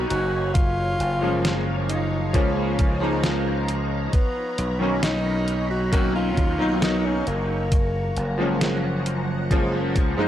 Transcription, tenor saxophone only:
0.09 0.52 F#4 loud
0.54 1.58 F4 loud
1.89 2.36 D#4 medium
2.34 3.69 C#4 medium
4.13 4.77 B3 loud
4.81 5.02 C#4 medium
5.03 5.66 D#4 loud
5.71 5.91 F#4 loud
5.93 6.14 F#4 loud
6.15 6.78 F4 loud
6.83 7.07 D#4 loud
7.05 7.29 C#4 medium
7.27 9.06 A#3 loud

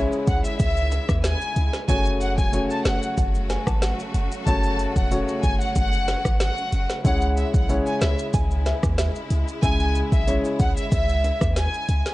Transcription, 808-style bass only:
0.27 0.41 C#2 medium
0.60 0.99 C#2 loud
1.09 1.35 D#2 medium
1.56 1.70 C#2 medium
1.89 2.39 F#1 loud
2.38 2.64 E1 medium
2.85 2.99 F#1 medium
3.18 3.57 F#1 loud
3.67 3.93 G#1 medium
4.14 4.28 F#1 medium
4.47 4.86 F#1 loud
4.96 5.22 E1 medium
5.44 5.57 F#1 loud
5.76 6.15 F#1 loud
6.25 6.51 G#1 loud
6.73 6.86 F#1 medium
7.05 7.44 C#2 loud
7.54 7.80 B1 medium
8.02 8.15 C#2 medium
8.34 8.73 C#2 loud
8.83 9.09 D#2 medium
9.31 9.44 C#2 loud
9.63 10.02 C#2 loud
10.12 10.38 B1 medium
10.60 10.73 C#2 medium
10.92 11.31 C#2 loud
11.41 11.67 D#2 medium
11.89 12.02 C#2 medium

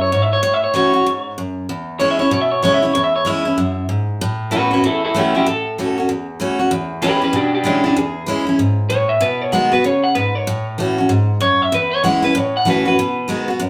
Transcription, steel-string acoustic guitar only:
0.00 0.10 F#2 medium
0.12 0.42 G#2 medium
0.43 1.03 A2 medium
0.74 0.93 E3 medium
0.74 0.93 A3 medium
0.74 0.94 C#4 medium
0.74 0.92 F#4 medium
0.93 1.06 C#4 soft
0.93 1.05 F#4 medium
1.06 1.36 G#2 medium
1.38 1.68 F#2 medium
1.69 2.30 E2 medium
2.00 2.19 E3 medium
2.00 2.19 G#3 medium
2.00 2.19 C#4 medium
2.00 2.18 E4 medium
2.19 2.32 C#4 medium
2.19 2.31 E4 medium
2.31 2.92 B2 medium
2.63 2.82 E3 medium
2.63 2.82 G#3 medium
2.63 2.83 C#4 loud
2.63 2.81 E4 medium
2.83 2.95 C#4 soft
2.83 2.94 E4 medium
2.95 3.55 E2 loud
3.25 3.44 E3 medium
3.25 3.45 G#3 medium
3.25 3.45 C#4 medium
3.25 3.44 E4 loud
3.45 3.58 C#4 medium
3.45 3.57 E4 medium
3.58 3.88 F#2 medium
3.89 4.19 G#2 medium
4.21 4.81 A2 loud
4.51 4.70 E3 medium
4.51 4.71 A3 medium
4.51 4.71 C#4 medium
4.51 4.70 F#4 medium
4.71 4.84 C#4 medium
4.71 4.83 F#4 medium
4.84 5.44 E2 medium
5.14 5.33 E3 medium
5.14 5.34 A3 medium
5.14 5.34 C#4 medium
5.14 5.33 F#4 medium
5.35 5.47 C#4 soft
5.35 5.46 F#4 medium
5.46 6.07 A2 medium
5.78 5.97 E3 medium
5.78 5.97 A3 medium
5.78 5.97 C#4 medium
5.78 5.96 F#4 medium
5.98 6.10 C#4 medium
5.98 6.09 F#4 medium
6.09 6.69 E2 medium
6.40 6.58 E3 medium
6.40 6.59 A3 medium
6.40 6.59 C#4 medium
6.40 6.58 F#4 loud
6.59 6.72 C#4 medium
6.59 6.71 F#4 medium
6.71 7.32 E2 loud
7.02 7.21 E3 medium
7.02 7.21 G#3 medium
7.02 7.22 C#4 medium
7.02 7.20 E4 medium
7.22 7.34 C#4 soft
7.22 7.33 E4 medium
7.33 7.94 B2 medium
7.64 7.83 E3 medium
7.64 7.84 G#3 medium
7.64 7.84 C#4 medium
7.64 7.83 E4 medium
7.84 7.97 C#4 medium
7.84 7.96 E4 medium
7.97 8.57 E2 loud
8.26 8.46 E3 medium
8.26 8.47 G#3 medium
8.26 8.47 C#4 medium
8.26 8.45 E4 medium
8.47 8.60 C#4 medium
8.47 8.59 E4 medium
8.59 8.89 G#2 medium
8.90 9.20 A2 medium
9.21 9.82 B2 loud
9.52 9.71 D#3 medium
9.52 9.72 G#3 medium
9.52 9.72 B3 medium
9.52 9.70 F#4 loud
9.72 9.85 B3 medium
9.72 9.84 F#4 medium
9.84 10.15 C#3 medium
10.15 10.46 G#2 medium
10.47 11.08 A2 loud
10.78 10.97 E3 medium
10.78 10.97 A3 medium
10.78 10.98 C#4 medium
10.78 10.97 F#4 medium
10.98 11.11 C#4 medium
10.98 11.10 F#4 medium
11.09 11.40 G#2 medium
11.40 11.71 F#2 medium
11.72 12.33 E2 loud
12.04 12.23 E3 medium
12.04 12.23 G#3 medium
12.04 12.23 C#4 medium
12.04 12.21 E4 loud
12.22 12.36 C#4 medium
12.22 12.35 E4 medium
12.35 12.96 A2 loud
12.65 12.85 E3 medium
12.65 12.85 A3 medium
12.65 12.85 C#4 medium
12.65 12.84 F#4 loud
12.85 12.99 C#4 medium
12.85 12.97 F#4 medium
12.99 13.59 B2 loud
13.28 13.47 D#3 medium
13.28 13.48 G#3 medium
13.28 13.48 B3 medium
13.28 13.47 F#4 medium
13.48 13.61 B3 medium
13.48 13.60 F#4 medium
13.60 13.70 F#2 medium

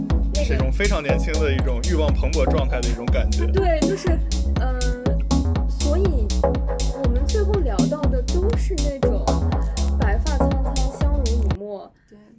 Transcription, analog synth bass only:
0.10 0.21 C#2 loud
0.35 0.46 B1 loud
0.49 0.57 C#2 loud
0.85 0.95 G#1 loud
1.34 1.45 C#2 medium
1.48 1.57 E2 loud
1.84 2.30 C#2 medium
2.33 2.44 B1 loud
2.47 2.56 C#2 loud
2.83 2.94 G#1 loud
3.08 3.66 C#2 medium
4.07 4.18 C#2 loud
4.32 4.42 B1 loud
4.45 4.54 C#2 loud
4.81 4.92 G#1 loud
5.31 5.42 C#2 loud
5.44 5.53 E2 medium
5.80 6.26 C#2 medium
6.30 6.41 B1 medium
6.44 6.52 C#2 loud
6.80 6.90 G#1 loud
7.04 7.62 C#2 medium
8.04 8.14 C#2 loud
8.28 8.39 B1 loud
8.42 8.51 C#2 loud
8.78 8.89 G#1 loud
9.28 9.38 C#2 loud
9.41 9.50 E2 loud
9.77 10.23 C#2 medium
10.27 10.37 B1 loud
10.40 10.49 C#2 loud
10.76 10.87 G#1 loud
11.01 11.55 C#2 medium

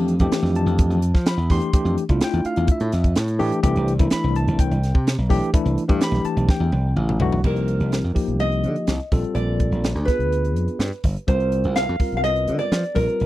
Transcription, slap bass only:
0.00 0.16 F2 medium
0.20 0.30 F2 medium
0.31 muted slap bass stroke soft
0.43 0.64 F2 medium
0.66 0.88 F2 medium
0.90 1.11 F2 medium
1.14 1.35 F3 medium
1.37 1.59 E2 medium
1.73 muted slap bass stroke soft
1.85 1.96 F2 medium
2.09 2.20 C2 medium
2.33 2.44 E2 medium
2.45 muted slap bass stroke soft
2.57 2.67 E2 medium
2.81 2.91 A2 medium
2.93 3.14 F2 loud
3.17 3.38 A2 loud
3.40 3.51 A2 medium
3.63 3.74 C2 loud
3.76 3.97 C2 medium
4.00 4.10 C2 medium
4.12 muted slap bass stroke soft
4.24 4.45 C2 medium
4.48 4.68 C2 medium
4.71 4.92 C2 loud
4.94 5.15 C3 medium
5.18 5.39 B1 medium
5.54 muted slap bass stroke soft
5.65 5.76 C2 medium
5.89 6.00 G2 medium
6.12 6.23 B1 medium
6.37 6.47 B1 medium
6.60 6.71 E2 medium
6.72 6.94 C2 loud
6.96 7.18 A1 medium
7.19 7.41 B1 medium
7.44 7.76 C2 medium
7.80 8.01 C2 medium
8.04 8.15 F2 medium
8.28 8.65 C2 medium
8.64 8.75 D3 medium
8.88 8.99 C2 medium
9.12 9.23 A#1 medium
9.35 9.67 A#1 medium
9.71 9.93 A#1 medium
9.95 10.06 D2 medium
10.19 10.56 D2 medium
10.56 10.67 F2 medium
10.79 10.90 G2 medium
11.04 11.15 G1 medium
11.28 11.60 C2 medium
11.64 11.86 C2 medium
11.89 11.99 F2 medium
12.12 12.49 C2 medium
12.48 12.59 D3 medium
12.72 12.83 F3 medium
12.96 13.07 A#1 medium
13.21 13.25 A#1 medium

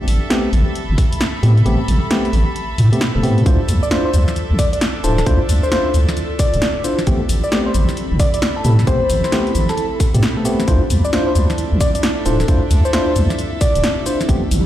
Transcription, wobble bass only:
0.08 0.19 A1 medium
0.53 0.64 A1 medium
0.89 0.96 G1 loud
1.43 1.62 A2 medium
1.66 1.77 A1 medium
1.88 1.99 A1 medium
2.33 2.44 A1 medium
2.78 2.90 A2 loud
3.15 3.22 E1 medium
3.23 3.42 A2 medium
3.46 3.57 D2 medium
3.68 3.80 D2 medium
4.14 4.25 D2 medium
4.51 4.57 C2 loud
5.04 5.23 D1 medium
5.27 5.38 D2 loud
5.49 5.60 D2 medium
5.94 6.05 D2 loud
6.54 6.60 D1 medium
7.07 7.18 A1 medium
7.30 7.41 A1 medium
7.75 7.86 A1 medium
8.11 8.18 G1 medium
8.65 8.84 A2 medium
8.87 8.99 A1 loud
9.10 9.21 A1 medium
9.55 9.66 A1 medium
10.14 10.21 A2 loud
10.68 10.79 D2 loud
10.90 11.01 D2 loud
11.35 11.47 D2 medium
11.72 11.79 C2 loud
12.26 12.45 D1 medium
12.48 12.60 D2 medium
12.71 12.82 D2 loud
13.16 13.27 D2 medium
13.75 13.82 D1 loud
14.29 14.40 A1 loud
14.51 14.63 A1 loud

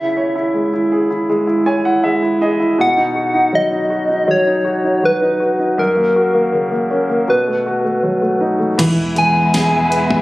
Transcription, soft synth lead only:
0.00 0.51 E5 medium
2.81 3.57 F#5 medium
3.55 4.32 D#5 medium
4.31 5.07 C#5 medium
5.05 5.81 B4 medium
5.79 7.31 A#4 medium
7.30 8.42 B4 medium
9.18 10.22 G#5 loud

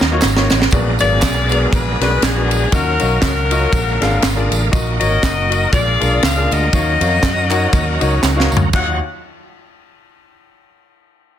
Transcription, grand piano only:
0.11 0.26 A#3 medium
0.11 0.26 D#4 medium
0.11 0.26 F4 medium
0.11 0.26 F#4 medium
0.11 0.26 C#5 loud
0.36 0.60 A#3 medium
0.36 0.60 D#4 medium
0.36 0.60 F4 medium
0.36 0.60 F#4 medium
0.36 0.60 C#5 loud
0.72 1.47 A#2 medium
0.72 0.89 B3 medium
0.72 0.89 F#4 medium
0.72 0.90 G#4 medium
0.72 0.90 A#4 medium
0.72 0.90 D5 medium
1.01 1.29 F#3 medium
1.01 1.29 B3 medium
1.01 1.29 G#4 medium
1.01 1.29 A#4 medium
1.01 1.29 F5 medium
1.51 1.79 F#3 medium
1.51 1.79 B3 medium
1.51 1.79 G#4 medium
1.51 1.79 A#4 medium
1.51 1.80 D5 medium
2.01 2.21 B3 medium
2.01 2.21 F#4 medium
2.01 2.21 G#4 medium
2.01 2.21 A#4 medium
2.01 2.21 D5 medium
2.36 2.60 B3 medium
2.36 2.60 F#4 medium
2.36 2.60 G#4 medium
2.36 2.60 A#4 medium
2.36 2.60 D5 medium
2.71 3.46 D#3 medium
2.71 2.89 C#4 medium
2.71 2.89 F4 medium
2.71 2.89 F#4 medium
2.71 2.90 A#4 medium
2.71 2.90 D#5 medium
3.00 3.28 C#4 medium
3.00 3.29 F#4 medium
3.00 3.29 A#4 medium
3.00 3.29 D#5 medium
3.00 3.29 F5 medium
3.51 3.73 C#4 medium
3.51 3.73 F4 medium
3.51 3.73 F#4 medium
3.51 3.73 A#4 medium
3.51 3.73 D#5 medium
3.74 4.47 A#2 medium
4.01 4.21 D4 medium
4.01 4.21 F4 medium
4.01 4.21 G#4 medium
4.01 4.21 A#4 medium
4.01 4.22 F5 loud
4.36 4.60 D4 medium
4.36 4.60 F4 medium
4.36 4.60 G#4 medium
4.36 4.60 A#4 medium
4.36 4.61 D5 medium
4.71 5.46 A#2 medium
4.71 4.89 F#4 medium
4.71 4.90 A#4 medium
4.71 4.90 D#5 loud
5.00 5.29 F#4 medium
5.00 5.29 A#4 medium
5.00 5.29 C#5 medium
5.50 5.72 F#4 medium
5.50 5.72 A#4 medium
5.50 5.73 D#5 medium
5.73 6.47 A#2 medium
6.00 6.21 D4 medium
6.00 6.21 F4 medium
6.00 6.21 G#4 medium
6.00 6.21 A#4 medium
6.00 6.21 F5 medium
6.36 6.60 D4 medium
6.36 6.60 F4 medium
6.36 6.60 G#4 medium
6.36 6.61 A#4 medium
6.36 6.60 D5 medium
6.72 7.47 D#3 medium
6.72 6.90 D#4 medium
6.72 6.90 F#4 medium
6.72 6.90 A#4 medium
6.72 6.90 C#5 medium
6.72 6.91 F5 medium
7.00 7.29 D#4 medium
7.00 7.29 F#4 medium
7.00 7.29 A#4 medium
7.00 7.29 C#5 medium
7.00 7.30 F5 medium
7.50 7.79 D#4 medium
7.50 7.80 F#4 medium
7.50 7.79 A#4 medium
7.50 7.80 C#5 medium
7.50 7.80 F#5 loud
8.00 8.21 D#4 medium
8.00 8.21 F#4 medium
8.00 8.21 A#4 medium
8.00 8.22 C#5 medium
8.00 8.22 D#5 medium
8.36 8.60 D#4 medium
8.36 8.60 F#4 medium
8.36 8.60 A#4 medium
8.36 8.61 C#5 medium
8.36 8.61 F5 medium
8.74 9.00 D#2 medium
8.74 9.00 D#4 medium
8.74 9.00 F#4 medium
8.74 9.00 C#5 medium
8.74 9.00 F5 medium

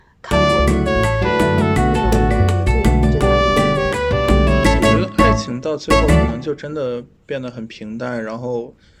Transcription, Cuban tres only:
0.31 0.66 D4 medium
0.68 1.03 F#4 medium
1.04 1.21 A4 medium
1.22 1.57 D4 medium
1.58 1.93 F#4 medium
1.95 2.30 A4 medium
2.30 2.65 D5 medium
2.67 3.02 A4 medium
3.03 3.20 D5 medium
3.21 3.56 D4 medium
3.57 3.92 G4 medium
3.94 4.11 B4 medium
4.11 4.46 D4 medium
4.47 4.64 E4 medium
4.65 4.77 E4 medium
4.65 4.77 A4 medium
4.65 4.77 C#5 medium
4.82 4.94 E4 medium
4.82 4.94 A4 medium
4.82 4.94 C#5 loud
5.19 5.31 E4 medium
5.19 5.31 A4 medium
5.19 5.31 C#5 medium
5.91 6.02 E4 medium
5.91 6.02 A4 medium
5.91 6.02 C#5 loud
6.08 6.25 D4 medium
6.08 6.26 A4 medium
6.08 6.26 D5 medium

